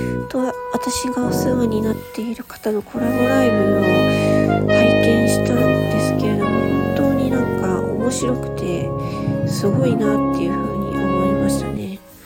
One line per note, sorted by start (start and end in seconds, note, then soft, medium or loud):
0.00 0.20 B1 medium
0.00 0.30 B4 medium
0.35 2.49 B4 medium
1.22 1.95 F#1 medium
1.22 1.56 D#3 medium
1.22 1.56 F#3 medium
1.22 1.55 B3 medium
1.22 1.55 D#4 medium
2.95 6.37 G#1 medium
2.95 3.78 D#3 medium
2.95 3.78 G#3 medium
2.95 3.78 C4 medium
2.95 3.78 D#4 medium
2.95 3.78 D#5 loud
3.81 4.64 D#3 medium
3.81 4.64 G#3 medium
3.81 4.63 C4 medium
3.81 4.63 D#4 medium
3.81 4.42 D#5 loud
4.47 4.57 F5 medium
4.67 5.50 D#3 medium
4.67 5.50 G#3 medium
4.67 5.50 C4 medium
4.67 5.50 D#4 medium
4.67 5.50 D#5 loud
5.53 6.38 D#3 medium
5.53 6.37 G#3 medium
5.53 6.37 C4 medium
5.53 5.94 D#4 medium
5.53 6.16 D#5 loud
5.96 6.41 F4 medium
6.20 6.30 C5 medium
6.41 8.16 F#1 medium
6.41 7.25 A#2 medium
6.41 7.25 G#3 medium
6.41 7.29 C#4 medium
6.41 7.30 F#4 medium
6.41 7.25 C#5 medium
7.30 8.17 A#2 medium
7.30 8.17 G#3 medium
7.30 8.17 C#4 medium
7.30 8.17 F#4 medium
7.30 7.93 A#4 medium
7.99 8.19 C5 medium
8.20 9.66 C#2 medium
8.20 9.71 G#2 medium
8.20 8.26 C#3 soft
8.20 9.67 G#3 medium
8.20 8.98 C#4 soft
8.20 9.02 F4 medium
8.20 9.07 C#5 medium
8.28 8.34 C#3 soft
8.43 8.49 C#3 soft
8.51 8.57 C#3 soft
8.58 8.65 C#3 soft
8.66 8.72 C#3 soft
8.73 8.80 C#3 soft
8.81 8.88 C#3 soft
8.89 8.95 C#3 soft
8.96 9.03 C#3 soft
9.04 9.10 C#3 medium
9.11 9.19 C#3 medium
9.11 9.76 C#4 medium
9.11 9.54 D#4 medium
9.11 9.76 C#5 medium
9.20 9.26 C#3 medium
9.27 9.33 C#3 medium
9.34 9.42 C#3 medium
9.43 9.49 C#3 medium
9.50 9.57 C#3 medium
9.58 9.64 C#3 medium
9.58 9.80 F4 medium
9.66 9.72 C#3 medium
9.74 9.80 C#3 medium
9.81 9.88 C#3 medium
9.81 10.02 F4 medium
9.81 9.92 F5 medium
9.89 9.97 C#3 medium
10.03 11.77 C#2 medium
10.03 10.89 G#2 medium
10.03 10.88 F3 medium
10.03 10.75 C#4 medium
10.03 10.88 C#5 medium
10.92 11.77 G#2 medium
10.92 11.77 F3 medium
10.92 11.54 C#4 medium
10.92 11.55 C#5 medium
11.59 11.69 G#3 medium
11.59 11.70 G#4 medium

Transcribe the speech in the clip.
と私がお世話になっている方のコラボライブを拝見したんですけれども、本当になんか面白くて、すごいなっていうふうに思いましたね。